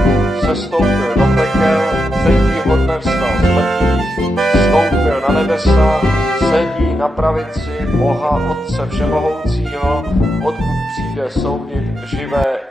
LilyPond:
<<
  \new Staff \with { instrumentName = "Bandoneon" } { \time 3/4 \key c \mixolydian \tempo 4 = 159 << { d''4 e''8 f''16 a''16 g''8. f''16 | e''8 g''2 g''8~ | g''4 f''8 e''8 g''4 | f''4. a''8 c'''8 g''8~ |
g''4 f''8 e''8 f''8 d''8 | e''2~ e''8 r8 | \key d \minor r4. f''16 d''16 e''8. d''16~ | d''8. c''16 bes'4 c''8 d''8~ |
d''8 ees''8 d''8 f''4 ees''8 | e''8 g''8 a''4. r8 | r4. f''8 g''16. bes''32 a''8 | } \\ { <f' b'>4 r4 <b' d''>4 | <g' c''>8 <c'' e''>2 <c'' e''>8~ | <c'' e''>4 r4 <c'' e''>4 | <a' c''>4. r4 <b' d''>8~ |
<b' d''>4 r2 | <g' c''>2~ <g' c''>8 r8 | r2. | r2. |
r2. | r2. | r2. | } >> }
  \new Staff \with { instrumentName = "Cello" } { \time 3/4 \key c \mixolydian r2. | r2. | r2. | r2. |
r2. | r4 g'4 e'4 | \key d \minor r2. | r2. |
r2. | r2. | r2. | }
  \new Staff \with { instrumentName = "String section" } { \time 3/4 \key c \mixolydian <b f' g'>8 r8 <b f' g'>8 r8 <b f' g'>8 r8 | <c' e' g'>8 r8 <c' e' g'>8 r8 <c' e' g'>8 r8 | <c' e' g'>8 r8 <c' e' g'>8 r8 <c' e' g'>8 r8 | <c' f' a'>8 r8 <c' f' a'>8 r8 <c' f' a'>8 r8 |
<b f' g'>8 r8 <b f' g'>8 r8 <b f' g'>8 r8 | <c' e' g'>8 r8 <c' e' g'>8 r8 <c' e' g'>8 r8 | \key d \minor r2. | r2. |
r2. | r2. | r2. | }
  \new Staff \with { instrumentName = "Grand piano" } { \clef bass \time 3/4 \key c \mixolydian <g,, g, d g b f'>8 r8 <d, d g b f'>8 r8 <g,, g, d g b f'>8 r8 | <c, c e g c' g'>8 r8 <g,, g, e g c' g'>8 r8 <c, c e g c' g'>8 r32 e,,32 f,,32 ges,,32 | <g,, g, e g c' g'>8 r8 <c, c e g c' g'>8 r8 <g,, g, e g c' g'>8 r32 d,32 ees,32 e,32 | <f, f a c' a'>8 r8 <c, c f a c' a'>8 r8 <f, f a c' a'>8 r8 |
<g,, g, f b d' g'>8 r8 <d, d f b d' g'>8 r8 <g,, g, f b d' g'>8 r8 | <c, c e g c' g'>8 r8 <g,, g, e g c' g'>8 r8 <c, c e g c' g'>8 r8 | \key d \minor <d, d a c' f'>8 r8 <a,, a,>8 r8 <d, d>8 r32 g,,32 gis,,32 a,,32 | <bes,, bes, d bes c' f'>8 r8 <f,, f,>8 r8 <bes,, bes,>8 r32 c,32 cis,32 d,32 |
<ees, ees bes d' g'>8 r8 <bes,, bes,>8 r8 <ees, ees>8 r32 fis,,32 g,,32 gis,,32 | <a,, a, e a cis' a'>8 r8 <e,, e,>8 r8 <a,, a,>8 r8 | <d, d a c' f'>8 r8 <a,, a,>8 r8 <d, d>8 r32 cis,32 r16 | }
  \new Staff \with { instrumentName = "Upright bass" } { \clef bass \time 3/4 \key c \mixolydian g,,16. r8 r32 d,16. r8 r32 g,,16. r8 r32 | c,16. r8 r32 g,,16. r8 r32 c,16. r16 e,,32 f,,32 ges,,32 | g,,16. r8 r32 c,16. r8 r32 g,,16. r16 d,32 ees,32 e,32 | f,16. r8 r32 c,16. r8 r32 f,16. r8 r32 |
g,,16. r8 r32 d,16. r8 r32 g,,16. r8 r32 | c,16. r8 r32 g,,16. r8 r32 c,16. r8 r32 | \key d \minor d,16. r8 r32 a,,16. r8 r32 d,16. r16 g,,32 gis,,32 a,,32 | bes,,16. r8 r32 f,,16. r8 r32 bes,,16. r16 c,32 cis,32 d,32 |
ees,16. r8 r32 bes,,16. r8 r32 ees,16. r16 fis,,32 g,,32 gis,,32 | a,,16. r8 r32 e,,16. r8 r32 a,,16. r8 r32 | d,16. r8 r32 a,,16. r8 r32 d,16. r16 cis,32 d,32 r32 | }
>>